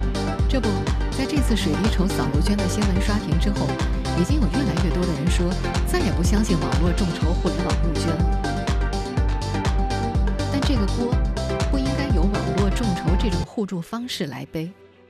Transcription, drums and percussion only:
0.03 closed hi-hat, tambourine, high conga, low conga
0.15 open hi-hat, tambourine
0.27 closed hi-hat, tambourine, low conga
0.39 kick, closed hi-hat, tambourine
0.52 closed hi-hat, tambourine, high bongo, low conga
0.63 cross-stick, open hi-hat, tambourine, high conga
0.76 closed hi-hat, tambourine, high bongo
0.88 kick, clap, closed hi-hat, tambourine
1.00 closed hi-hat, tambourine
1.12 open hi-hat, tambourine, high bongo
1.25 closed hi-hat, tambourine, high conga
1.37 kick, closed hi-hat, tambourine
1.49 clap, closed hi-hat, tambourine
1.61 open hi-hat, tambourine
1.74 closed hi-hat, tambourine
1.85 kick, clap, closed hi-hat, tambourine
1.98 closed hi-hat, tambourine, high conga, low conga
2.10 open hi-hat, tambourine
2.22 closed hi-hat, tambourine, high bongo, low conga
2.34 kick, closed hi-hat, tambourine
2.47 cross-stick, closed hi-hat, tambourine
2.58 open hi-hat, tambourine, high conga
2.71 closed hi-hat, tambourine
2.83 kick, clap, closed hi-hat, tambourine
2.95 kick, closed hi-hat, tambourine, high bongo
3.07 open hi-hat, tambourine
3.20 closed hi-hat, tambourine, high bongo, high conga
3.32 kick, closed hi-hat, tambourine
3.44 closed hi-hat, tambourine
3.56 cross-stick, open hi-hat, tambourine
3.69 closed hi-hat, tambourine
3.80 kick, cross-stick, clap, closed hi-hat, tambourine
3.93 closed hi-hat, tambourine, high conga, low conga
4.05 open hi-hat, tambourine
4.18 closed hi-hat, tambourine, low conga
4.29 kick, closed hi-hat, tambourine
4.41 closed hi-hat, tambourine, high bongo, low conga
4.54 cross-stick, open hi-hat, tambourine, high conga
4.66 closed hi-hat, tambourine, high bongo
4.78 kick, clap, closed hi-hat, tambourine
4.91 closed hi-hat, tambourine
5.02 open hi-hat, tambourine, high bongo
5.15 closed hi-hat, tambourine, high conga
5.27 kick, closed hi-hat, tambourine
5.39 clap, closed hi-hat, tambourine
5.51 cross-stick, open hi-hat, tambourine
5.64 closed hi-hat, tambourine
5.75 kick, cross-stick, clap, closed hi-hat, tambourine
5.88 closed hi-hat, tambourine, high conga, low conga
6.00 open hi-hat, tambourine
6.12 kick, closed hi-hat, tambourine, high bongo, low conga
6.24 kick, closed hi-hat, tambourine
6.37 cross-stick, closed hi-hat, tambourine
6.48 open hi-hat, tambourine, high conga
6.61 closed hi-hat, tambourine
6.73 kick, clap, closed hi-hat, tambourine
6.86 kick, closed hi-hat, tambourine, high bongo
6.98 open hi-hat, tambourine
7.10 closed hi-hat, tambourine, high bongo, high conga
7.22 kick, closed hi-hat, crash, tambourine
7.35 closed hi-hat, tambourine
7.46 cross-stick, open hi-hat, tambourine
7.59 closed hi-hat, tambourine
7.71 kick, cross-stick, clap, closed hi-hat, tambourine
7.83 closed hi-hat, tambourine, high conga, low conga
7.95 open hi-hat, tambourine
8.08 closed hi-hat, tambourine, low conga
8.20 kick, closed hi-hat, tambourine
8.32 closed hi-hat, tambourine, high bongo, low conga
8.44 cross-stick, open hi-hat, tambourine, high conga
8.56 closed hi-hat, tambourine, high bongo
8.68 kick, clap, closed hi-hat, tambourine
8.81 closed hi-hat, tambourine
8.93 open hi-hat, tambourine, high bongo
9.05 closed hi-hat, tambourine, high conga
9.17 kick, closed hi-hat, tambourine
9.30 clap, closed hi-hat, tambourine
9.42 open hi-hat, tambourine
9.54 closed hi-hat, tambourine
9.66 kick, clap, closed hi-hat, tambourine
9.79 closed hi-hat, tambourine, high conga, low conga
9.90 open hi-hat, tambourine
10.03 closed hi-hat, tambourine, high bongo, low conga
10.15 kick, closed hi-hat, tambourine
10.27 cross-stick, closed hi-hat, tambourine
10.39 open hi-hat, tambourine, high conga
10.52 closed hi-hat, tambourine
10.63 kick, clap, closed hi-hat, tambourine
10.76 kick, closed hi-hat, tambourine, high bongo
10.88 open hi-hat, tambourine
11.00 closed hi-hat, tambourine, high bongo, high conga
11.12 kick, closed hi-hat, tambourine
11.25 closed hi-hat, tambourine
11.37 cross-stick, open hi-hat, tambourine
11.49 closed hi-hat, tambourine
11.61 kick, cross-stick, clap, closed hi-hat, tambourine
11.73 closed hi-hat, tambourine, high conga, low conga
11.86 open hi-hat, tambourine
11.98 closed hi-hat, tambourine, low conga
12.10 kick, closed hi-hat, tambourine
12.22 closed hi-hat, tambourine, high bongo, low conga
12.34 cross-stick, open hi-hat, tambourine, high conga
12.47 closed hi-hat, tambourine, high bongo
12.59 kick, clap, closed hi-hat, tambourine
12.71 closed hi-hat, tambourine
12.83 open hi-hat, tambourine, high bongo
12.96 closed hi-hat, tambourine, high conga
13.07 kick, closed hi-hat, tambourine
13.20 clap, closed hi-hat, tambourine
13.32 open hi-hat, tambourine

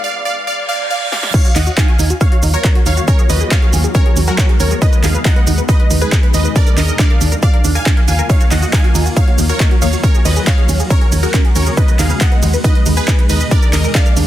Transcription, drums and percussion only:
1.12 snare
1.23 snare
1.34 kick, closed hi-hat, crash, shaker
1.45 closed hi-hat, shaker
1.56 clap, open hi-hat, shaker
1.67 closed hi-hat, shaker
1.77 kick, clap, closed hi-hat, shaker
1.88 closed hi-hat
1.99 open hi-hat, shaker
2.10 closed hi-hat, shaker
2.21 kick, closed hi-hat, shaker
2.32 closed hi-hat
2.43 open hi-hat, shaker
2.54 closed hi-hat, shaker
2.64 kick, clap, closed hi-hat, shaker
2.75 closed hi-hat
2.86 open hi-hat, shaker
2.97 closed hi-hat, shaker
3.08 kick, closed hi-hat, shaker
3.19 closed hi-hat, shaker
3.30 open hi-hat, shaker
3.41 closed hi-hat, shaker
3.51 kick, clap, closed hi-hat, shaker
3.62 closed hi-hat
3.73 open hi-hat, shaker
3.84 closed hi-hat, shaker
3.95 kick, closed hi-hat, shaker
4.06 closed hi-hat
4.17 open hi-hat, shaker
4.27 closed hi-hat, shaker
4.38 kick, clap, closed hi-hat, shaker
4.49 closed hi-hat
4.60 open hi-hat, shaker
4.71 closed hi-hat, shaker
4.82 kick, closed hi-hat, shaker
4.93 closed hi-hat, shaker
5.04 clap, open hi-hat, shaker
5.15 closed hi-hat, shaker
5.25 kick, clap, closed hi-hat, shaker
5.36 closed hi-hat
5.47 open hi-hat, shaker
5.58 closed hi-hat, shaker
5.69 kick, closed hi-hat, shaker
5.80 closed hi-hat
5.91 open hi-hat, shaker
6.01 closed hi-hat, shaker
6.12 kick, clap, closed hi-hat, shaker
6.23 closed hi-hat
6.34 open hi-hat, shaker
6.45 closed hi-hat, shaker
6.56 kick, closed hi-hat, shaker
6.67 closed hi-hat, shaker
6.78 clap, open hi-hat, shaker
6.88 closed hi-hat, shaker
6.99 kick, clap, closed hi-hat, shaker
7.10 closed hi-hat
7.21 open hi-hat, shaker
7.32 closed hi-hat, shaker
7.43 kick, closed hi-hat, shaker
7.54 closed hi-hat
7.64 open hi-hat, shaker
7.75 closed hi-hat, shaker
7.86 kick, clap, closed hi-hat, shaker
7.97 closed hi-hat
8.08 open hi-hat, shaker
8.19 closed hi-hat, shaker
8.30 kick, closed hi-hat, ride, shaker
8.41 closed hi-hat, shaker
8.51 clap, open hi-hat, ride, shaker
8.62 closed hi-hat, shaker
8.73 kick, clap, closed hi-hat, ride, shaker
8.84 closed hi-hat
8.95 open hi-hat, ride, shaker
9.06 closed hi-hat, shaker
9.17 kick, closed hi-hat, ride, shaker
9.28 closed hi-hat
9.38 open hi-hat, ride, shaker
9.49 closed hi-hat, shaker
9.60 kick, clap, closed hi-hat, ride, shaker
9.71 closed hi-hat
9.82 open hi-hat, ride, shaker
9.93 closed hi-hat, shaker
10.04 kick, closed hi-hat, ride, shaker
10.15 closed hi-hat, shaker
10.25 open hi-hat, ride, shaker
10.36 closed hi-hat, shaker
10.47 kick, clap, closed hi-hat, ride, shaker
10.58 closed hi-hat
10.69 open hi-hat, ride, shaker
10.80 closed hi-hat, shaker
10.90 kick, closed hi-hat, ride, shaker
11.01 closed hi-hat
11.12 open hi-hat, ride, shaker
11.23 closed hi-hat, shaker
11.34 kick, clap, closed hi-hat, ride, shaker
11.45 closed hi-hat
11.56 open hi-hat, ride, shaker
11.66 closed hi-hat, shaker
11.77 kick, closed hi-hat, ride, shaker
11.88 closed hi-hat, shaker
11.99 clap, open hi-hat, ride, shaker
12.10 closed hi-hat, shaker
12.21 kick, clap, closed hi-hat, ride, shaker
12.32 closed hi-hat
12.43 open hi-hat, ride, shaker
12.53 closed hi-hat, shaker
12.64 kick, closed hi-hat, ride, shaker
12.75 closed hi-hat
12.86 open hi-hat, ride, shaker
12.97 closed hi-hat, shaker
13.08 kick, clap, closed hi-hat, ride, shaker
13.19 closed hi-hat
13.30 open hi-hat, ride, shaker
13.41 closed hi-hat, shaker
13.51 kick, closed hi-hat, ride, shaker
13.62 closed hi-hat, shaker
13.73 clap, open hi-hat, ride, shaker
13.84 closed hi-hat, shaker
13.95 kick, clap, closed hi-hat, ride, shaker
14.06 closed hi-hat, shaker
14.17 open hi-hat, ride, shaker

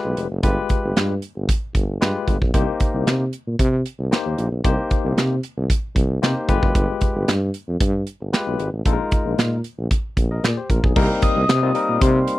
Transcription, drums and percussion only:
0.17 closed hi-hat
0.43 kick, closed hi-hat
0.69 kick, closed hi-hat
0.97 snare, clap, closed hi-hat
1.22 closed hi-hat
1.49 kick, closed hi-hat
1.75 kick, closed hi-hat
2.02 snare, clap, closed hi-hat
2.28 kick, closed hi-hat
2.42 kick
2.54 kick, closed hi-hat
2.80 kick, closed hi-hat
3.07 snare, clap, closed hi-hat
3.33 closed hi-hat
3.59 kick, closed hi-hat
3.86 closed hi-hat
4.12 snare, clap, closed hi-hat
4.38 closed hi-hat
4.64 kick, closed hi-hat
4.91 kick, closed hi-hat
5.18 snare, clap, closed hi-hat
5.43 closed hi-hat
5.70 kick, closed hi-hat
5.96 kick, closed hi-hat
6.23 snare, clap, closed hi-hat
6.49 kick, closed hi-hat
6.63 kick
6.75 kick, closed hi-hat
7.01 kick, closed hi-hat
7.28 snare, clap, closed hi-hat
7.54 closed hi-hat
7.80 kick, closed hi-hat
8.07 closed hi-hat
8.33 snare, clap, closed hi-hat
8.59 closed hi-hat
8.85 kick, closed hi-hat
9.11 kick, closed hi-hat
9.39 snare, clap, closed hi-hat
9.64 closed hi-hat
9.91 kick, closed hi-hat
10.17 kick, closed hi-hat
10.44 snare, clap, closed hi-hat
10.70 kick, closed hi-hat
10.84 kick
10.96 kick, crash
11.22 kick, closed hi-hat
11.49 snare, clap, closed hi-hat
11.75 closed hi-hat
12.01 kick, closed hi-hat
12.28 closed hi-hat

